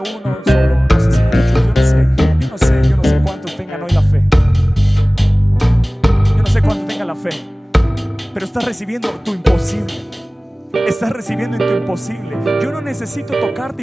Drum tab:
HH |x-x-xxoxx-xxxxxx|x-x-xxoxx-xxxxxx|x-x-xxxxx-xxxxxx|----------------|
SD |----r--r--r-r---|----r-----r-r---|----r-----r-r---|----------------|
BD |----o-------o---|----o-------o---|----o-------o---|----------------|